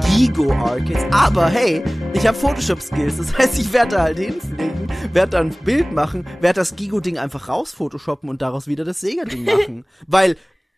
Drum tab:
HH |x-xx-xxxx-xx-xxx|xxxx-xxxx-xx-xxx|xxxx--xxx-xx-xxx|x-xx-xxxx-xx----|
SD |----o-------o---|----o-------o--o|-o--o-------o---|----o--------o-o|
BD |o--o--o-o-------|o------o--o-----|o--o--o-o-------|o------o--o-----|